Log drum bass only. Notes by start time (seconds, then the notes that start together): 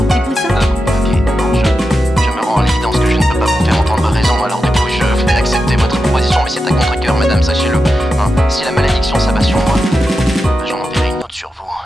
0.50 F#1
0.87 F#1
1.13 G#1
1.53 A#1
1.91 C2
2.57 B1
2.94 B1
3.20 C#2
3.60 D#2
3.72 D#2
3.98 D#2
4.12 A#1
4.64 B1
5.01 B1
5.27 G#1
5.67 B1
6.05 C#2
6.70 C#2
7.08 C#2
7.34 D#2
7.74 C#2
7.86 C#2
8.12 C#2
8.26 G#1
8.77 F#1
9.15 G#1
9.55 F#1
9.67 G#1
9.93 C2
10.18 B1